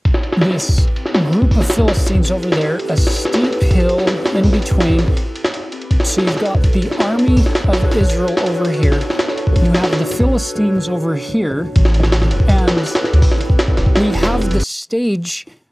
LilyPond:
<<
  \new Staff \with { instrumentName = "Ambient pad" } { \time 4/4 \key a \dorian \tempo 4 = 164 <c' e' g' a' b'>2~ <c' e' g' a' b'>8 r4. | <c' e' g' a' b'>2. r4 | <c' e' g' a' b'>2~ <c' e' g' a' b'>8 r4. | <c' e' g' a' b'>2. r4 |
<d' fis' a' b' cis''>2~ <d' fis' a' b' cis''>8 r4. | <d' fis' a' b' cis''>2. r4 | <d' fis' a' b' cis''>2~ <d' fis' a' b' cis''>8 r4. | <d' fis' a' b' cis''>2. r4 |
<c' e' g' a' b'>2~ <c' e' g' a' b'>8 r4. | <c' e' g' a' b'>2. r4 | }
  \new Staff \with { instrumentName = "Sub bass" } { \clef bass \time 4/4 \key a \dorian r1 | r1 | r1 | r1 |
r1 | r1 | r1 | r1 |
a,,4. e,,16 r2 d,16 | r4. e,,16 r8. e,,4 g,,8 | }
  \new DrumStaff \with { instrumentName = "Drums" } \drummode { \time 4/4 <bd cymr>16 sn16 cymr16 sn16 <cymr sn>16 sn16 cymr16 bd16 <bd cymr>16 cymr16 cymr16 sn16 <cymr sn>8 cymr16 bd16 | <hho bd>16 sn16 <cymr sn>16 bd16 <cymr sn>16 bd16 <cymr sn>16 bd16 cymr8 cymr16 sn16 cymr8 cymr16 cymr16 | <bd cymr>16 sn16 cymr16 sn16 <cymr sn>16 sn16 cymr16 bd16 <bd cymr>16 cymr16 cymr16 sn16 <cymr sn>8 <cymr sn>16 sn16 | <hho bd>16 sn16 cymr16 bd16 <cymr sn>16 bd16 <cymr sn>16 bd16 cymr8 cymr16 sn16 cymr8 cymr16 cymr16 |
<bd cymr>16 sn16 cymr16 sn16 <cymr sn>16 sn16 cymr16 bd16 <bd cymr>16 cymr16 cymr16 sn16 <cymr sn>8 cymr16 bd16 | <hho bd>16 sn16 <cymr sn>16 bd16 <cymr sn>16 bd16 <cymr sn>16 bd16 cymr8 cymr16 sn16 cymr8 cymr16 cymr16 | <bd cymr>16 sn16 cymr16 sn16 <cymr sn>16 sn16 cymr16 bd16 <bd cymr>16 cymr16 <cymr sn>16 <cymr sn>16 <cymr sn>8 cymr16 bd16 | r4 r4 r4 r4 |
<bd cymr>16 sn16 cymr16 sn16 <cymr sn>16 sn16 cymr16 bd16 <bd cymr>16 cymr16 <cymr sn>16 sn16 cymr16 <cymr sn>16 sn16 cymr16 | <hho bd>16 sn16 cymr16 bd16 <cymr sn>16 bd16 <cymr sn>16 bd16 <cymr sn>8 cymr16 <cymr sn>16 r16 cymr16 cymr16 cymr16 | }
>>